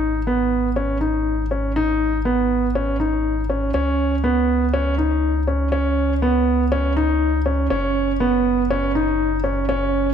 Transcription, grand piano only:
0.00 0.18 D#4 medium
0.27 0.67 B3 medium
0.76 0.97 C#4 medium
1.01 1.41 D#4 medium
1.51 1.71 C#4 medium
1.76 2.16 D#4 medium
2.25 2.65 B3 medium
2.75 2.95 C#4 medium
3.00 3.40 D#4 medium
3.50 3.70 C#4 medium
3.74 4.14 C#4 medium
4.24 4.64 B3 medium
4.74 4.94 C#4 medium
4.98 5.38 D#4 medium
5.47 5.68 C#4 medium
5.72 6.12 C#4 medium
6.22 6.62 B3 medium
6.72 6.92 C#4 medium
6.97 7.37 D#4 medium
7.46 7.66 C#4 medium
7.70 8.11 C#4 loud
8.20 8.60 B3 medium
8.70 8.91 C#4 medium
8.95 9.35 D#4 medium
9.44 9.64 C#4 medium
9.69 10.09 C#4 medium

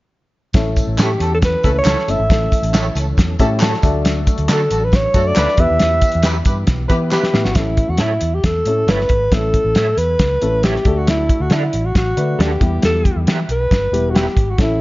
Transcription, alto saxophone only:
1.03 1.31 G4 medium
1.34 1.39 A4 medium
1.45 1.74 B4 medium
1.79 2.11 C#5 loud
2.10 2.97 E5 loud
4.53 4.86 A4 medium
4.85 4.97 B4 medium
4.95 5.29 C#5 loud
5.27 5.62 D5 medium
5.60 6.47 E5 loud
7.13 7.46 G4 medium
7.44 7.57 F#4 medium
7.56 7.92 E4 medium
7.90 8.00 F#4 medium
8.01 8.36 E4 medium
8.35 8.47 G4 medium
8.46 8.91 A4 medium
8.90 9.35 B4 medium
9.33 10.00 A4 loud
9.98 10.66 B4 medium
10.64 11.00 G4 medium
10.98 11.08 F#4 medium
11.10 11.43 E4 medium
11.42 11.54 F#4 medium
11.53 11.87 E4 medium
11.86 11.96 F#4 medium
11.98 12.42 F#4 medium
12.41 12.84 G4 medium
12.85 13.20 A4 medium
13.52 14.12 B4 medium
14.10 14.20 F#4 medium
14.19 14.52 G4 medium
14.51 14.60 F#4 medium
14.62 14.80 E4 medium

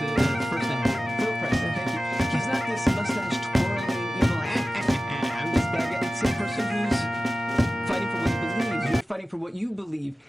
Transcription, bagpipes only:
0.00 9.01 A#2 medium
0.00 9.01 A#3 medium
0.00 0.16 D5 loud
0.16 0.34 F5 loud
0.34 0.56 F5 medium
0.34 0.38 G5 medium
0.56 0.60 G5 loud
0.60 0.82 D5 loud
0.82 0.94 C5 medium
0.94 1.06 D#5 medium
0.94 0.98 F5 medium
1.06 1.51 D5 loud
1.51 1.74 D#5 loud
1.74 1.97 D5 medium
1.97 2.19 C5 loud
2.19 2.61 D5 medium
2.61 2.70 D5 medium
2.61 2.65 F5 medium
2.70 2.76 D#5 medium
2.76 2.87 D5 medium
2.87 3.05 F5 loud
3.05 3.31 F5 medium
3.05 3.09 G5 medium
3.31 3.53 D5 medium
3.53 3.77 C5 medium
3.77 3.82 D5 medium
3.82 3.91 D#5 medium
3.91 4.22 D5 loud
4.22 4.44 A#4 medium
4.44 4.66 G#4 medium
4.66 4.77 A#4 medium
4.77 4.89 D#5 medium
4.77 4.81 F5 medium
4.89 5.30 D5 medium
5.30 5.57 D5 medium
5.30 5.34 F5 medium
5.57 5.76 F5 loud
5.76 5.85 F5 medium
5.76 5.79 G5 medium
5.85 5.90 D#5 medium
5.90 6.02 F5 medium
6.03 6.21 D5 loud
6.21 6.25 F5 medium
6.25 6.31 C5 medium
6.31 6.39 D5 medium
6.39 6.52 C5 medium
6.52 6.59 C5 medium
6.52 6.55 D5 medium
6.59 6.70 A#4 medium
6.70 6.84 G#4 medium
6.84 6.92 C5 medium
6.92 8.27 A#4 medium
8.27 8.60 C5 loud
8.60 8.71 D5 medium
8.71 8.82 F5 loud
8.82 8.92 D#5 medium
8.82 8.86 G5 medium
8.92 9.01 D5 loud

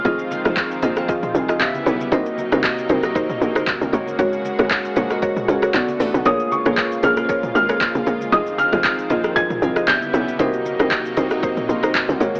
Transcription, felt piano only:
0.00 0.27 F6 loud
6.26 6.53 D#6 medium
6.52 7.05 C#6 medium
7.04 7.54 F6 medium
7.55 8.29 F6 loud
8.32 8.38 D#6 loud
8.58 9.38 F6 loud
9.36 9.89 G#6 loud
9.88 10.25 G6 loud

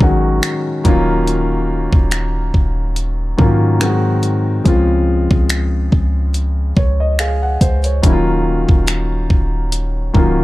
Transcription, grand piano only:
0.00 0.82 D#3 medium
0.00 0.83 F#3 medium
0.00 0.86 G#3 medium
0.00 0.85 C#4 medium
0.00 0.86 F#4 medium
0.84 2.32 D#3 medium
0.84 2.33 F#3 medium
0.84 2.33 A#3 medium
0.84 2.34 C#4 medium
0.84 2.34 F4 loud
3.37 3.78 D#3 medium
3.37 3.79 F#3 medium
3.37 3.81 A#3 medium
3.37 3.82 C#4 medium
3.37 3.82 F4 medium
3.80 4.54 D#3 medium
3.80 4.55 F#3 medium
3.80 4.55 G#3 medium
3.80 4.56 C4 medium
3.80 4.56 F#4 medium
4.64 6.13 C#3 medium
4.64 6.13 F3 medium
4.64 6.14 G#3 medium
4.64 6.14 C4 medium
4.64 6.15 F4 medium
6.78 6.98 C#5 medium
7.00 7.18 D#5 medium
7.20 7.59 G#4 medium
7.20 7.41 F5 medium
7.43 8.00 F#5 medium
7.62 7.83 C5 medium
7.85 8.25 C#5 medium
8.02 9.51 D#3 medium
8.02 9.51 F#3 medium
8.02 9.52 A#3 medium
8.02 9.52 C#4 medium
8.02 8.12 E4 medium
8.13 9.56 F4 medium
10.13 10.44 D#3 medium
10.13 10.44 F#3 medium
10.13 10.44 A#3 medium
10.13 10.44 C#4 medium
10.13 10.44 F4 medium

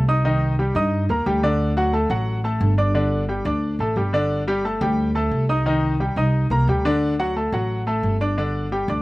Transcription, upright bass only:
0.00 0.69 C2 medium
0.75 1.06 G2 loud
1.09 1.25 D#2 medium
1.26 2.05 D2 medium
2.10 2.57 A1 loud
2.61 3.40 G1 loud
3.45 3.77 D2 loud
3.79 3.95 A1 medium
3.96 4.75 G1 medium
4.81 5.28 D2 loud
5.31 6.11 C2 medium
6.16 6.48 C2 medium
6.50 6.66 C2 medium
6.67 7.47 D2 medium
7.52 8.00 A1 loud
8.03 8.83 G1 medium
8.88 9.01 D2 loud

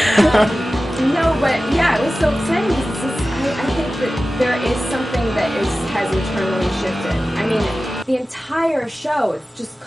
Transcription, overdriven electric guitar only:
0.00 0.47 D3 loud
0.00 0.48 A3 medium
0.00 0.48 D4 loud
0.48 0.96 B2 medium
0.48 0.97 F#3 medium
0.48 0.98 B3 medium
0.97 1.46 E2 loud
0.97 1.46 B2 loud
0.97 1.47 E3 loud
1.46 1.70 D3 medium
1.46 1.71 A3 loud
1.46 1.71 D4 loud
1.71 1.94 E2 medium
1.71 1.95 B2 medium
1.71 1.96 E3 medium
1.95 2.19 G2 loud
1.95 2.18 D3 medium
1.95 2.20 G3 medium
2.20 2.68 D3 medium
2.20 2.69 A3 medium
2.20 2.69 D4 loud
2.70 3.18 G2 medium
2.70 3.18 D3 medium
2.70 3.19 G3 loud
3.18 3.67 E2 medium
3.18 3.67 B2 medium
3.18 3.67 E3 loud
3.68 3.91 B2 medium
3.68 3.93 F#3 loud
3.68 3.94 B3 loud
3.91 4.40 D3 loud
3.91 4.41 A3 loud
3.91 4.41 D4 loud
4.41 4.89 B2 medium
4.41 4.90 F#3 medium
4.41 4.90 B3 loud
4.90 5.38 E2 medium
4.90 5.39 B2 loud
4.90 5.39 E3 loud
5.40 5.63 D3 medium
5.40 5.64 A3 loud
5.40 5.64 D4 loud
5.64 5.88 E2 loud
5.64 5.88 B2 loud
5.64 5.89 E3 loud
5.88 6.12 G2 loud
5.88 6.11 D3 loud
5.88 6.13 G3 medium
6.12 6.60 D3 loud
6.12 6.61 A3 loud
6.12 6.62 D4 loud
6.60 7.09 G2 loud
6.60 7.10 D3 loud
6.60 7.10 G3 loud
7.10 7.59 E2 medium
7.10 7.57 B2 loud
7.10 7.59 E3 loud
7.58 7.83 B2 loud
7.58 7.84 F#3 loud
7.58 7.84 B3 loud
7.83 8.03 D3 medium
7.83 8.03 A3 loud
7.83 8.03 D4 loud

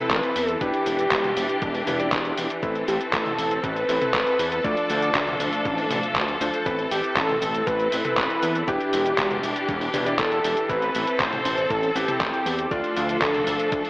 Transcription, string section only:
0.00 4.60 E3 medium
0.00 0.59 C4 medium
0.00 0.59 A4 medium
0.61 2.61 D4 medium
0.61 2.61 G4 medium
2.63 4.62 C4 medium
2.63 8.64 A4 loud
4.64 6.64 F3 medium
4.64 6.64 A3 medium
4.64 6.64 D4 medium
6.66 12.67 E3 medium
6.66 8.66 C4 medium
8.68 10.68 D4 medium
8.68 10.68 G4 loud
10.69 12.69 C4 medium
10.69 12.69 A4 loud
12.71 13.90 F3 medium
12.71 13.90 A3 medium
12.71 13.90 D4 medium
12.71 13.90 A4 medium

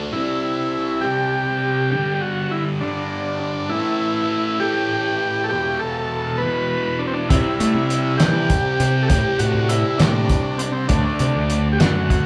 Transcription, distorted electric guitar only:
0.00 0.12 A3 medium
0.00 0.10 D4 medium
0.12 1.00 C3 medium
0.12 1.04 G3 loud
0.12 1.01 C4 medium
1.02 1.92 C3 medium
1.02 1.91 G3 medium
1.02 1.90 C4 medium
1.92 2.80 G2 medium
1.92 2.81 D3 medium
1.92 2.79 G3 loud
2.80 3.71 G2 medium
2.80 3.69 D3 medium
2.80 3.69 G3 medium
3.70 4.59 A2 medium
3.70 4.62 E3 medium
3.74 4.59 A3 medium
4.60 5.50 A2 medium
4.60 5.54 E3 medium
4.60 5.49 A3 medium
5.50 6.39 E2 medium
5.50 6.40 B2 medium
5.50 6.40 E3 medium
6.41 7.31 E2 medium
6.41 7.29 B2 medium
6.41 7.31 E3 medium
7.29 8.22 C3 medium
7.29 8.21 G3 medium
7.29 8.19 C4 medium
8.19 9.08 C3 medium
8.19 9.09 G3 medium
8.19 9.08 C4 medium
9.09 9.98 C3 medium
9.09 9.99 G3 loud
9.09 9.97 C4 loud
9.98 10.88 C3 medium
9.98 10.88 G3 medium
9.98 10.88 C4 medium
10.88 11.78 D3 medium
10.88 11.79 A3 medium
10.88 11.78 D4 loud
11.79 12.25 D3 medium
11.79 12.25 A3 medium
11.79 12.25 D4 medium

